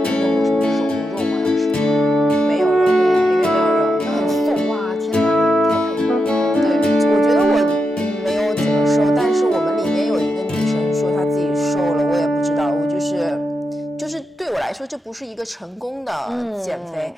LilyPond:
<<
  \new Staff \with { instrumentName = "Steel-string acoustic guitar" } { \time 3/4 \key d \major \tempo 4 = 106 <a, e a cis' e' a'>4 <a cis' e' a'>8 <a cis' e' a'>8 <a cis' e' a'>8 <a cis' e' a'>8 | <d a d' fis' a'>4 <a d' fis' a'>4 <a d' fis' a'>8 <d' fis' a'>8 | <d a d' fis' a'>4 <a d' fis' a'>8 <d' fis' a'>8 <a d' fis' a'>4 | <a, e a cis' e' a'>4 <a cis' e' a'>8 <a cis' e' a'>8 <a cis' e' a'>8 <a cis' e' a'>8 |
<d a d' fis' a'>4 <a d' fis' a'>8 <d' fis' a'>8 <a d' fis' a'>8 <d' fis' a'>8 | <d a d' fis' a'>4 <a d' fis' a'>8 <d' fis' a'>8 <a d' fis' a'>8 <d' fis' a'>8 | <d a d' fis' a'>2.~ | <d a d' fis' a'>2. | }
  \new Staff \with { instrumentName = "Trombone" } { \time 3/4 \key d \major cis'2 r4 | d'4. fis'4. | e'4 d'4. r8 | e'4~ \tuplet 3/2 { e'8. r16 b8 } cis'8 d'8~ |
d'2~ d'8 r8 | d'4 fis'8 e'8 d'8. r16 | d'2.~ | d'2. | }
>>